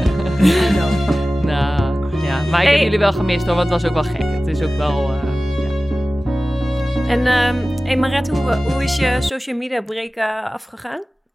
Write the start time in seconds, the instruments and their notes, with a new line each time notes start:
0.05 fingered electric bass C#2, felt piano G#3 C#4 F4, violin F5, kick, ride
0.40 felt piano G#3 C#4 F4, snare, ride
0.74 fingered electric bass C#2, felt piano G#3 C#4 F4, ride
1.09 felt piano G#3 C#4 F4, snare
1.43 felt piano G#3 C#4 F4, high tom
1.61 mid tom
1.78 felt piano G#3 C#4 F4, mid tom
2.12 fingered electric bass D#2, felt piano F#3 D#4 F4, violin D#5
2.46 felt piano F#3 D#4 F4
2.80 felt piano F#3 D#4 F4
3.15 fingered electric bass A#1, felt piano F#3 D#4 F4, violin F#5
3.49 felt piano F#3 D#4 F4
3.84 felt piano F#3 D#4 F4
4.18 fingered electric bass C#2, felt piano G#3 C#4 F#4, violin F#5
4.53 felt piano G#3 C#4 F#4, violin D#5
4.88 felt piano G#3 C#4 F#4, violin C#5
5.22 fingered electric bass C#2, felt piano G#3 C#4 F#4, violin C#5
5.57 felt piano G#3 C#4 F#4
5.90 felt piano G#3 C#4 F#4
6.25 fingered electric bass B1, felt piano B3 C#4 D#4, violin C#5
6.61 felt piano B3 C#4 D#4
6.96 felt piano B3 C#4 D#4
7.29 fingered electric bass F#1, felt piano B3 C#4 D#4, violin D#5
7.64 felt piano B3 C#4 D#4
7.98 felt piano B3 C#4 D#4
8.31 fingered electric bass C#2, felt piano G#3 C#4 F4, violin F5, snare
8.51 snare
8.66 felt piano G#3 C#4 F4, snare
8.84 high tom
9.00 felt piano G#3 C#4 F4, high tom
9.18 mid tom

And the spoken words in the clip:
I know. Nou, ja, maar ik Hey. heb jullie wel gemist hoor, want het was ook wel gek. Het is ook wel, ehm, ja. En ehm hey Maret, hoe, hoe is je social media break eh, afgegaan?